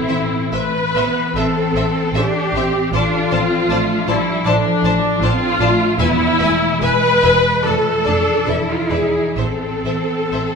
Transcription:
Already playing: timpani A2, harp A2 E4, cello section C4, viola section E4
0.08 double bass section A1, harp E3, violin section C5 E5
0.53 double bass section A1, cello section A3, harp E4, viola section B4, violin section C5 E5
0.94 double bass section A1, harp E3, cello section B3, violin section C5 E5
1.34 double bass section A1, harp A2, cello section C4, viola section A4, violin section C5 E5
1.74 double bass section A1, harp A3, violin section C5 E5
2.14 double bass section A1, cello section D4, harp E4, viola section G4, violin section C5 E5
2.53 double bass section A1, harp E3, cello section C4, violin section C5 E5
2.92 double bass section A1, harp A2, cello section D4, viola section F4, violin section C5 D5 A5
3.30 double bass section A1, harp F3, cello section C4, violin section C5 D5 A5
3.69 double bass section A1, cello section A3, harp D4, violin section C5 D5 A5
4.07 double bass section A1, harp F3, cello section G3, viola section E4, violin section C5 D5 A5
4.45 double bass section A1, harp A2, cello section F3, viola section D4, violin section C5 D5 A5
4.84 double bass section A1, harp A3, violin section C5 D5 A5
5.21 double bass section A1, cello section C4, harp D4, viola section F4, violin section C5 D5 A5
5.59 double bass section A1, harp F3, cello section A3, violin section C5 D5 A5
5.99 double bass section E1, harp E2, cello section B3, viola section E4, violin section B4 E5 G#5
6.39 double bass section E1, harp B2, cello section A3, violin section B4 E5 G#5
6.81 double bass section E1, cello section G#3, harp E4, violin section B4 E5 G#5, viola section B4
7.22 double bass section E1, harp B2, violin section B4 E5 G#5
7.63 double bass section F1, harp F2, cello section A3, viola section A4, violin section D5 A5
8.05 double bass section F1, harp D4 D5, cello section D4, violin section D5 A5
8.46 double bass section E1, harp E2, cello section E4, violin section B4 D5 E5
8.71 viola section F4
8.90 double bass section E1, harp E4 D5, viola section G#4, violin section B4 D5 E5
9.37 double bass section A1, harp A2, cello section C4, viola section A4, violin section C5 E5
9.84 double bass section A1, harp E3, violin section C5 E5
10.32 double bass section A1, harp E4, violin section C5 E5

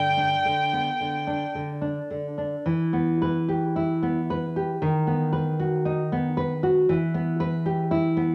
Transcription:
Already playing: nylon-string guitar G2 D3, violin G5
0.17 nylon-string guitar D4
0.45 nylon-string guitar D3
0.73 nylon-string guitar B3
1.01 nylon-string guitar D3
1.27 nylon-string guitar D4
1.55 nylon-string guitar D3
1.81 nylon-string guitar D4
2.10 nylon-string guitar D3
2.38 nylon-string guitar D4
2.66 nylon-string guitar E3
2.93 nylon-string guitar B3
3.22 nylon-string guitar B4
3.48 nylon-string guitar G4
3.76 nylon-string guitar E4
4.03 nylon-string guitar B3
4.30 nylon-string guitar B4
4.56 nylon-string guitar G4
4.82 nylon-string guitar D#3
5.07 nylon-string guitar B3
5.33 nylon-string guitar B4
5.60 nylon-string guitar F#4
5.85 nylon-string guitar D#4
6.12 nylon-string guitar B3
6.37 nylon-string guitar B4
6.63 nylon-string guitar F#4
6.89 nylon-string guitar E3
7.14 nylon-string guitar B3
7.40 nylon-string guitar B4
7.66 nylon-string guitar G4
7.91 nylon-string guitar E4
8.17 nylon-string guitar B3

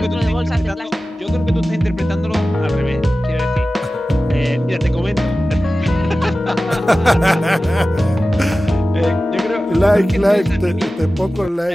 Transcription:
Already playing: fingered electric bass F2, tine electric piano G#3 A3 C#4 D#4
0.21 fingered electric bass E2, kick, closed hi-hat
0.55 kick, closed hi-hat
0.92 snare, closed hi-hat
1.27 fingered electric bass E2, tine electric piano F#3 G#3 A#3 D#4, closed hi-hat
1.48 fingered electric bass E3, kick
1.63 closed hi-hat
1.81 kick
1.98 fingered electric bass E2, tine electric piano B4, closed hi-hat
2.33 fingered electric bass F#2, tine electric piano E3 G#3 A#3 D#4 G#4, snare, closed hi-hat
2.54 fingered electric bass G#2, tine electric piano A#4
2.69 fingered electric bass C2, tine electric piano C#5, closed hi-hat
3.04 fingered electric bass B1, tine electric piano B4, kick, closed hi-hat
3.24 tine electric piano D#5
3.39 tine electric piano B4, closed hi-hat
3.57 kick
3.75 tine electric piano C#5, snare, closed hi-hat
3.94 tine electric piano A#4
4.10 fingered electric bass B1, tine electric piano A#3 C#4 D#4, kick, closed hi-hat
4.30 fingered electric bass B2, kick
4.46 closed hi-hat
4.81 fingered electric bass B1, kick, closed hi-hat
5.16 fingered electric bass B1, tine electric piano G#3 A3 C#4 D#4 D#5, snare, closed hi-hat
5.37 fingered electric bass D#2
5.51 fingered electric bass F2, kick, closed hi-hat
5.64 tine electric piano C#5
5.86 fingered electric bass E2, tine electric piano A#2 F#3 G#3 D#4 B4, kick, closed hi-hat
6.22 closed hi-hat
6.35 tine electric piano A#4
6.57 tine electric piano F#4, snare, closed hi-hat
6.83 tine electric piano G#4
6.93 fingered electric bass E2, closed hi-hat
7.06 tine electric piano A#4
7.13 fingered electric bass E3, kick
7.28 snare, closed hi-hat
7.62 fingered electric bass E2, closed hi-hat, high tom
7.70 tine electric piano A#4
7.77 tine electric piano B4
7.97 fingered electric bass F#2, tine electric piano E3 G#3 A#3 D#4 C#5, closed hi-hat, mid tom
8.17 fingered electric bass G#2, mid tom
8.22 tine electric piano D#5
8.33 fingered electric bass G2, floor tom, open hi-hat
8.52 floor tom
8.67 fingered electric bass F#2, tine electric piano A#3 D#4 E4 G#4, kick, closed hi-hat
9.02 tine electric piano A#3 D#4 E4 A#4, closed hi-hat
9.39 snare, closed hi-hat
9.75 fingered electric bass F#2, kick, closed hi-hat
9.95 fingered electric bass F#3
10.10 kick, closed hi-hat
10.30 closed hi-hat
10.46 fingered electric bass F#2, kick, closed hi-hat
10.81 snare, closed hi-hat
11.01 fingered electric bass F#2
11.16 fingered electric bass C2, closed hi-hat
11.36 closed hi-hat
11.43 tine electric piano C5

